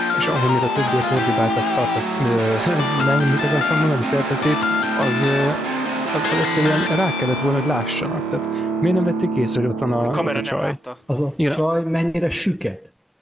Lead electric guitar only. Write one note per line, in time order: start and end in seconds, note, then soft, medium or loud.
0.10 0.22 F5 medium
0.22 0.36 D5 medium
0.36 0.49 C5 loud
0.49 0.63 A#4 loud
0.63 0.76 A4 medium
0.77 0.88 G#4 medium
0.88 1.02 G4 medium
1.03 1.16 F4 medium
1.17 1.96 G4 medium
2.80 2.99 D5 loud
3.00 3.20 F5 medium
3.20 3.39 G5 medium
3.39 3.60 A5 medium
3.61 3.81 F5 loud
4.42 4.62 D5 medium
4.63 4.83 F5 medium
4.83 5.02 G5 medium
5.03 5.22 A5 medium
5.23 5.43 A5 loud
6.24 6.45 F5 medium
6.24 6.44 D6 medium
6.44 6.64 A5 medium
6.44 6.65 C6 medium
6.65 6.85 F5 medium
6.65 6.86 A5 medium
6.87 10.07 D6 loud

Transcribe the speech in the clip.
és ahonnét a többiek ordibáltak szart, az, ö, ez, mit akartam mondani, szerteszét, az, az, az egyszerűen rá kellett volna, hogy lássanak. Tehát miért nem vették észre, hogy ott van a, a kamera a nem csaj? látta. az a Igen. csaj mennyire süket.